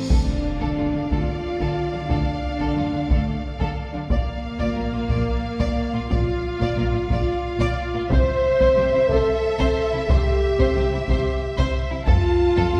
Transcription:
0.00 cymbal swell soft
0.09 0.17 D2 soft
0.09 0.16 D3 soft
0.09 1.08 D4 medium
0.09 0.26 A4 soft
0.09 4.06 D5 soft
0.09 4.06 F5 soft
0.09 taiko medium
0.09 impact soft
0.60 0.66 D3 soft
0.60 0.76 A4 medium
0.60 taiko medium
0.76 0.84 D2 soft
0.76 0.83 D3 soft
0.76 0.84 F4 soft
0.93 1.00 D3 soft
0.93 1.00 D4 soft
1.10 1.17 D2 soft
1.10 1.17 D3 medium
1.10 2.10 F4 soft
1.10 2.10 F4 medium
1.10 1.26 A4 medium
1.10 taiko medium
1.59 1.66 D3 medium
1.59 1.76 A4 soft
1.59 taiko medium
1.93 2.00 D3 soft
1.93 2.00 D4 soft
2.09 2.17 D2 soft
2.09 2.16 D3 soft
2.09 3.08 D4 medium
2.09 2.25 A4 medium
2.09 taiko medium
2.60 2.66 D3 medium
2.60 2.75 A4 soft
2.60 taiko medium
2.76 2.83 D2 soft
2.76 2.83 D3 soft
2.76 2.84 F4 soft
2.92 2.99 D3 soft
2.92 2.99 D4 soft
3.10 3.16 D2 medium
3.10 3.16 D3 medium
3.10 3.43 A3 soft
3.10 3.43 A3 medium
3.10 3.25 A4 medium
3.10 taiko medium
3.59 3.66 D3 medium
3.59 3.75 A4 medium
3.59 taiko medium
3.93 4.00 D3 soft
3.93 4.00 D4 medium
4.10 4.16 A#1 medium
4.10 4.16 A#2 medium
4.10 6.07 A#3 medium
4.10 4.26 D5 medium
4.10 8.07 F5 medium
4.10 taiko medium
4.58 4.66 A#2 medium
4.58 4.74 D5 medium
4.58 taiko medium
4.75 4.82 A#1 soft
4.75 4.82 A#2 soft
4.75 4.82 A#4 soft
4.91 4.98 A#2 soft
4.91 4.99 F4 soft
5.08 5.16 A#1 medium
5.08 5.15 A#2 medium
5.08 5.25 D5 medium
5.08 taiko medium
5.59 5.67 A#2 medium
5.59 5.76 D5 medium
5.59 taiko medium
5.93 6.00 A#2 soft
5.93 6.00 F4 medium
6.09 6.18 A#1 medium
6.09 6.17 A#2 medium
6.09 7.07 F4 medium
6.09 7.08 F4 medium
6.09 6.26 D5 soft
6.09 taiko medium
6.60 6.67 A#2 medium
6.60 6.76 D5 medium
6.60 taiko medium
6.77 6.83 A#1 medium
6.77 6.83 A#2 medium
6.77 6.84 A#4 soft
6.93 7.00 A#2 medium
6.93 7.01 F4 soft
7.08 7.16 A#1 medium
7.08 7.17 A#2 medium
7.08 8.08 F4 loud
7.08 8.09 F4 medium
7.08 7.26 D5 medium
7.08 taiko medium
7.59 7.66 A#2 medium
7.59 7.76 D5 medium
7.59 taiko medium
7.94 8.01 A#2 medium
7.94 8.01 F4 medium
8.10 8.18 C2 medium
8.10 8.17 C3 medium
8.10 9.08 C5 loud
8.10 9.10 C5 medium
8.10 8.26 C5 medium
8.10 12.08 E5 medium
8.10 taiko loud
8.59 8.66 C3 medium
8.59 8.76 C5 medium
8.59 taiko medium
8.76 8.84 C2 medium
8.76 8.83 C3 medium
8.76 8.84 G4 soft
8.93 8.99 C3 medium
8.93 9.00 E4 medium
9.09 9.17 C2 medium
9.09 9.16 C3 medium
9.09 10.09 A4 loud
9.09 10.07 A4 medium
9.09 9.26 C5 medium
9.09 taiko medium
9.59 9.66 C3 medium
9.59 9.75 C5 medium
9.59 taiko medium
9.93 9.99 C3 medium
9.93 9.99 E4 medium
10.07 10.16 C2 medium
10.07 10.15 C3 medium
10.07 10.91 G4 medium
10.07 11.07 G4 medium
10.07 10.24 C5 medium
10.07 taiko loud
10.58 10.65 C3 medium
10.58 10.74 C5 medium
10.58 taiko medium
10.75 10.82 C2 medium
10.75 10.82 C3 medium
10.75 10.82 G4 medium
10.92 10.98 C3 medium
10.92 10.99 E4 soft
11.08 11.15 C2 medium
11.08 11.15 C3 medium
11.08 11.41 G4 medium
11.08 11.23 C5 medium
11.08 taiko medium
11.57 11.64 C3 medium
11.57 11.73 C5 medium
11.57 taiko medium
11.90 11.97 C3 soft
11.90 11.97 E4 medium
12.06 12.14 F1 medium
12.06 12.14 F2 medium
12.06 12.80 F4 loud
12.06 12.80 F4 medium
12.06 12.22 A4 medium
12.06 12.80 F5 medium
12.06 12.80 A5 medium
12.06 taiko medium
12.56 12.64 F2 medium
12.56 12.72 A4 medium
12.56 taiko medium
12.72 12.80 F1 soft
12.72 12.80 F2 medium
12.72 12.79 F4 soft

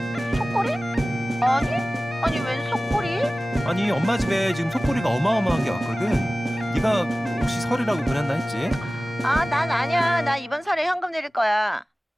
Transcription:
0.00 10.30 A#2 medium
0.00 10.30 A#3 medium
0.00 0.15 C5 loud
0.00 snare soft
0.15 0.34 D5 medium
0.15 0.18 F5 medium
0.15 snare medium
0.33 0.76 D#5 medium
0.33 concert bass drum medium
0.33 snare loud
0.49 snare soft
0.66 snare medium
0.76 0.82 G5 medium
0.82 0.94 F5 loud
0.94 1.42 G5 loud
0.94 0.98 A#5 loud
0.94 concert bass drum medium
0.94 snare loud
1.30 snare medium
1.42 1.46 A#5 loud
1.46 1.63 F5 loud
1.46 snare soft
1.62 2.11 D5 loud
1.62 concert bass drum medium
1.62 snare medium
1.78 snare medium
1.94 snare medium
2.11 2.28 D#5 loud
2.26 3.23 D5 loud
2.26 concert bass drum medium
2.26 snare medium
2.59 snare soft
2.75 snare medium
2.91 concert bass drum medium
2.91 snare loud
3.07 snare soft
3.23 3.30 C5 medium
3.23 snare medium
3.30 3.38 D5 medium
3.38 3.57 C5 medium
3.38 snare soft
3.55 3.68 A#4 medium
3.55 concert bass drum medium
3.55 snare loud
3.68 3.73 C5 medium
3.68 snare soft
3.73 3.85 A#4 medium
3.85 3.89 G#4 medium
3.89 4.05 A#4 medium
4.03 4.22 C5 medium
4.03 snare medium
4.19 4.50 D5 medium
4.19 concert bass drum medium
4.19 snare loud
4.36 snare soft
4.50 4.73 D5 medium
4.50 4.54 F5 medium
4.68 snare soft
4.73 4.77 F5 medium
4.77 4.85 D5 medium
4.84 5.33 C5 loud
4.84 concert bass drum medium
4.84 snare loud
5.16 snare soft
5.33 5.49 D5 medium
5.49 5.93 D#5 medium
5.49 concert bass drum medium
5.49 snare loud
5.65 snare soft
5.81 snare medium
5.93 6.07 F5 medium
5.93 5.97 G5 medium
6.07 6.57 G5 loud
6.07 6.11 A#5 loud
6.13 concert bass drum medium
6.13 snare loud
6.46 snare medium
6.57 6.77 F5 medium
6.57 6.61 A#5 medium
6.61 snare soft
6.77 7.26 D5 medium
6.77 concert bass drum medium
6.77 snare loud
6.93 snare medium
7.10 snare medium
7.26 7.38 C5 medium
7.26 snare medium
7.38 7.99 A#4 medium
7.38 7.41 D5 medium
7.42 concert bass drum medium
7.42 snare medium
7.75 snare soft
7.91 snare medium
7.99 8.06 C5 medium
7.99 8.03 D5 medium
8.06 8.66 A#4 medium
8.06 concert bass drum medium
8.06 snare loud
8.23 snare soft
8.39 snare medium
8.55 snare soft
8.66 8.70 G#4 medium
8.70 9.95 A#4 medium
8.70 concert bass drum medium
8.70 snare loud
8.87 snare soft
9.19 snare medium
9.36 concert bass drum medium
9.36 snare medium
9.52 snare soft
9.84 snare soft
9.95 9.99 C5 medium
9.99 10.30 A#4 medium
9.99 snare medium

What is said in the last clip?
속꼬리? 아니? 아니 웬 속꼬리? 아니, 엄마 집에 지금 속꼬리가 어마어마한 게 왔거든. 네가 뭐 혹시 설이라고 보냈나 했지? 아 난 아니야. 나 이번 설에 현금 내릴 거야.